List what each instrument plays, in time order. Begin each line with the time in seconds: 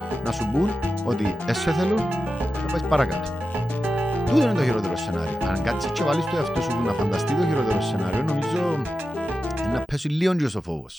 Already playing: tenor saxophone B3
0.11 upright bass C2, grand piano G3 G4 A4, low timbale, low agogo, short guiro, maracas
0.26 grand piano E3 E4 E5, low agogo, short guiro, maracas
0.39 low agogo, long guiro, claves, maracas
0.54 grand piano G3 G4 A#4, maracas
0.68 grand piano G3 G4 A#4, low timbale, low agogo, short guiro, maracas
0.82 upright bass G2, grand piano E3 E4 E5, low agogo, short guiro, claves, maracas
0.97 long guiro, maracas
1.11 grand piano G3 G4 A#4, low agogo, maracas
1.25 upright bass F2, low timbale, low agogo, short guiro, claves, maracas
1.40 grand piano F3 F4 F5, short guiro, maracas
1.54 grand piano F3 F4 F5, tenor saxophone G4, low agogo, long guiro, maracas
1.68 low agogo, claves, maracas
1.83 grand piano A3 A4 C5, low timbale, short guiro, maracas
1.97 upright bass C2, grand piano F3 F4 F5, tenor saxophone F4, low agogo, short guiro, maracas
2.11 tenor saxophone E4, low agogo, long guiro, claves, maracas
2.26 grand piano A3 A4 C5, tenor saxophone D4, maracas
2.40 upright bass C2, grand piano A3 A4 C5, low timbale, low agogo, short guiro, maracas
2.54 grand piano D#3 D#4 D#5, low agogo, short guiro, maracas
2.69 low agogo, long guiro, claves, maracas
2.83 grand piano G3 G4 A#4, maracas
2.97 grand piano G3 G4 A#4, low timbale, low agogo, short guiro, maracas
3.12 upright bass F2, grand piano D#3 D#4 D#5, low agogo, short guiro, claves, maracas
3.26 long guiro, maracas
3.41 grand piano A3 A4 C5, low agogo, maracas
3.55 upright bass A#1, low timbale, low agogo, short guiro, claves, maracas
3.69 grand piano D3 D4 D5, short guiro, maracas
3.84 grand piano D3 D4 D5, tenor saxophone G4, low agogo, long guiro, maracas
3.98 low agogo, claves, maracas
4.12 grand piano F3 F4 A4, low timbale, short guiro, maracas
4.26 upright bass A#2, grand piano D3 D4 D5, tenor saxophone F4, low agogo, short guiro, maracas
4.41 tenor saxophone E4, low agogo, long guiro, claves, maracas
4.55 grand piano F3 F4 A4, tenor saxophone D4, maracas
4.69 upright bass E2, grand piano F3 F4 A4, low timbale, low agogo, short guiro, maracas
4.83 grand piano E3 E4 E5, low agogo, short guiro, maracas
4.98 low agogo, long guiro, claves, maracas
5.13 grand piano G#3 G#4 C5, maracas
5.26 grand piano G#3 G#4 C5, low timbale, low agogo, short guiro, maracas
5.41 upright bass C2, grand piano E3 E4 E5, tenor saxophone C#4, low agogo, short guiro, claves, maracas
5.56 tenor saxophone D4, long guiro, maracas
5.70 grand piano G#3 G#4 C5, tenor saxophone F4, low agogo, maracas
5.84 upright bass A1, tenor saxophone G#4, low timbale, low agogo, short guiro, claves, maracas
5.98 grand piano E3 E4 E5, tenor saxophone C5, short guiro, maracas
6.13 grand piano E3 E4 E5, tenor saxophone B4, low agogo, long guiro, maracas
6.27 tenor saxophone C5, low agogo, claves, maracas
6.41 grand piano G3 G4 A4, tenor saxophone D5, low timbale, short guiro, maracas
6.55 upright bass E2, grand piano E3 E4 E5, tenor saxophone B4, low agogo, short guiro, maracas
6.70 tenor saxophone C5, low agogo, long guiro, claves, maracas
6.84 grand piano G3 G4 A4, tenor saxophone B4, maracas
6.99 upright bass A1, grand piano G3 G4 A4, tenor saxophone A4, low timbale, low agogo, short guiro, maracas
7.13 grand piano E3 E4 E5, tenor saxophone G#4, low agogo, short guiro, maracas
7.27 tenor saxophone G4, low agogo, long guiro, claves, maracas
7.42 grand piano G3 G4 A4, maracas
7.56 grand piano G3 G4 A4, low timbale, low agogo, short guiro, maracas
7.70 upright bass A2, grand piano E3 E4 E5, low agogo, short guiro, claves, maracas
7.85 long guiro, maracas
7.98 grand piano G3 G4 A4, low agogo, maracas
8.13 upright bass A2, low timbale, low agogo, short guiro, claves, maracas
8.28 grand piano E3 E4 E5, short guiro, maracas
8.42 grand piano E3 E4 E5, trumpet A4, high timbale, long guiro, maracas
8.56 trumpet G4, high timbale, claves, maracas
8.71 grand piano G3 G4 A4, low timbale, short guiro, maracas
8.84 upright bass E2, grand piano E3 E4 E5, trumpet E4, high timbale, short guiro, maracas
8.99 trumpet D4, high timbale, long guiro, claves, maracas
9.14 grand piano G3 G4 A4, trumpet E4, maracas
9.28 upright bass C2, grand piano G3 G4 A4, trumpet G4, high timbale, low timbale, short guiro, maracas
9.43 grand piano E3 E4 E5, trumpet F4, short guiro, maracas
9.57 trumpet E4, high timbale, long guiro, claves, maracas
9.71 grand piano G3 G4 A#4, maracas